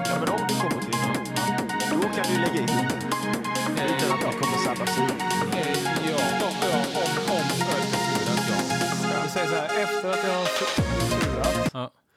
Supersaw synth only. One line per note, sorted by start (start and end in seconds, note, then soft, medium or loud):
0.00 0.17 C#5 medium
0.00 0.17 F5 medium
0.27 0.49 F#5 medium
0.27 0.49 A#5 loud
0.60 0.82 G#5 medium
0.60 0.82 C6 medium
0.93 1.23 G#5 medium
0.93 1.23 C6 loud
1.36 1.59 F#5 medium
1.36 1.59 A#5 medium
1.69 1.92 F#5 medium
1.69 1.92 A#5 medium
2.02 2.25 C5 medium
2.02 2.25 G#5 loud
2.35 2.57 F#5 medium
2.35 2.57 A#5 medium
2.68 2.98 F#5 medium
2.68 2.98 A#5 medium
3.12 3.34 G#5 medium
3.12 3.34 C6 medium
3.44 3.67 G#5 medium
3.44 3.67 C6 medium
3.77 4.00 F#5 medium
3.77 4.00 A#5 loud
4.10 4.33 A#5 medium
4.10 4.33 C#6 medium
4.43 4.73 A#5 medium
4.43 4.73 C#6 loud
4.87 5.09 F#5 medium
4.87 5.09 A#5 medium
5.20 5.42 F#5 medium
5.20 5.42 A#5 loud
5.53 5.75 A#4 medium
5.53 5.75 F#5 loud
5.85 6.08 F5 medium
5.85 6.08 G#5 medium
6.18 6.48 F5 medium
6.18 6.48 G#5 loud
6.62 6.84 A#4 medium
6.62 6.85 F#5 loud
6.95 7.17 A#4 medium
6.95 7.17 F#5 medium
7.28 7.50 F5 medium
7.28 7.50 G#5 loud
7.60 7.83 F5 medium
7.60 7.83 A#5 medium
7.93 8.23 F5 medium
7.93 8.23 A#5 loud
8.37 8.60 F5 medium
8.37 8.60 G#5 loud
8.70 8.92 F5 medium
8.70 8.92 G#5 medium
9.03 9.25 G#4 medium
9.03 9.25 F5 loud
9.36 9.58 G#4 medium
9.36 9.58 F5 loud
9.69 9.99 G#4 medium
9.69 9.99 F5 loud
10.12 10.35 G#4 medium
10.12 10.35 F5 loud
10.45 10.68 C5 medium
10.45 10.68 D#5 loud
10.78 11.01 A#4 medium
10.78 11.01 C#5 loud
11.11 11.33 C5 medium
11.11 11.33 D#5 medium
11.44 11.69 C5 medium
11.44 11.69 D#5 loud